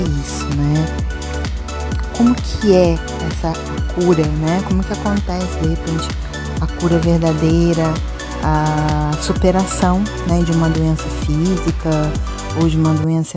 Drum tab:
CC |x---------------|----------------|----------------|----------------|
HH |xxoxxxoxxxoxxxox|xxoxxxoxxxoxxxox|xxoxxxoxxxoxxxox|xxoxxxoxxxoxxxox|
SH |xxxxxxxxxxxxxxxx|xxxxxxxxxxxxxxxx|xxxxxxxxxxxxxxxx|xxxxxxxxxxxxxxxx|
CP |----x-------x---|----x-------x---|----x-------x---|----x-------x---|
BD |o---o---o---o---|o---o---o---o---|o---o---o---o---|o---o---o---o---|

CC |----------------|----------------|----------------|
HH |xxoxxxoxxxoxxxox|xxoxxxoxxxoxxxox|xxoxxxoxxxoxxxox|
SH |xxxxxxxxxxxxxxxx|xxxxxxxxxxxxxxxx|xxxxxxxxxxxxxxxx|
CP |----x-------x---|----x-------x---|----x-------x---|
BD |o---o---o---o---|o---o---o---o---|o---o---o---o---|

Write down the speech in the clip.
isso, né, como que é essa a cura, né, como que acontece, de repente, a cura verdadeira, a superação né, de uma doença física ou de uma doença